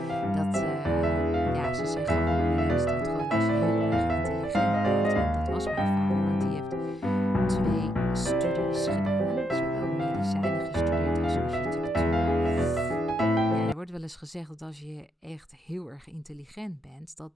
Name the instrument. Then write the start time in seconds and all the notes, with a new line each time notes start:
grand piano
Already playing: C3 E3 C4 G4 E5
0.10 F5
0.23 G2
0.54 E3 C4 G4 E5
0.85 E2 G#3 D5
1.03 E5
1.16 E3 D4 G#4
1.34 F5
1.46 B2
1.64 E5
1.78 E3 D4 G#4
1.97 D5
2.08 E2 G#3 E5
2.27 F5
2.39 E3 D4 G#4
2.58 E5
2.70 B2 D5
2.87 E5
3.01 E3 D4 G#4
3.19 G#5
3.31 A2 C4 E5
3.49 D5
3.61 E3 C4 A4
3.81 E5
3.92 E2 F5
4.10 E5
4.24 E3 C4 A4
4.43 D5
4.55 G#2 C4 F5
4.74 D#5
4.85 G#3 C4 F#4 D5
5.05 D#5
5.15 D#2 F5
5.48 G#3 C4 F#4
5.67 D#5
5.77 G2 G5
6.09 E3 C4 G4
6.41 C3
6.71 E3 C4 G4
7.03 G2 B3
7.34 B1 B2
7.65 A1 A2
7.95 B1 B2
8.26 C3 E4 D5
8.44 C5
8.57 E3 C4 G4
8.75 D5
8.87 G2 E5
9.06 D5
9.19 E3 C4 G4
9.37 C5
9.50 C3 E4 E5
9.81 E3 C4 G4
10.00 F5
10.14 G2
10.43 E3 C4 G4 E5
10.74 E2 G#3 D5
10.92 E5
11.06 E3 D4 G#4
11.24 F5
11.35 B2
11.53 E5
11.65 E3 D4 G#4
11.83 D5
11.95 E2 G#3 E5
12.13 F5
12.27 E3 D4 G#4
12.45 E5
12.57 B2 D5
12.77 E5
12.89 E3 D4 G#4
13.08 G#5
13.19 A2 C4 E5
13.37 G5
13.50 E3 C4 A4
13.68 F5